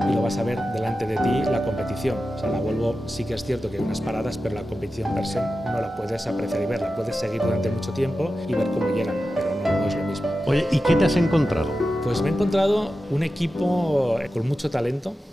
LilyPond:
<<
  \new Staff \with { instrumentName = "Felt piano" } { \time 4/4 \key g \major \tempo 4 = 50 g''8 fis''16 g''16 fis''16 d''16 e''16 c''16 d''4 r4 | g''16 e''16 fis''8. d''16 e''16 c''16 d''4 c''16 b'16 c''16 d''16 | e''8 d''16 c''16 b'8 a'16 fis'16 g'4. r8 | }
  \new Staff \with { instrumentName = "Felt piano" } { \clef bass \time 4/4 \key g \major <g,, g, b d' g'>4 <c,, c, g c' g'>4 <d,, d, g b g'>4 <d,, d, fis a d'>4 | <g,, g,>4 <g b d'>4 <fis,, fis,>4 <a c' dis'>4 | <g,, g, g b d'>4 <d,, d, fis a d'>4 <g,, g,>4 <g b d'>4 | }
>>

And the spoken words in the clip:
y lo vas a ver delante de ti la competición. O sea, la Volvo sí que es cierto que hay unas paradas, pero la competición per se no la puedes apreciar y ver, la puedes seguir durante mucho tiempo y ver cómo llegan, pero no, no es lo mismo. Oye, ¿y qué te has encontrado? Pues me he encontrado un equipo con mucho talento,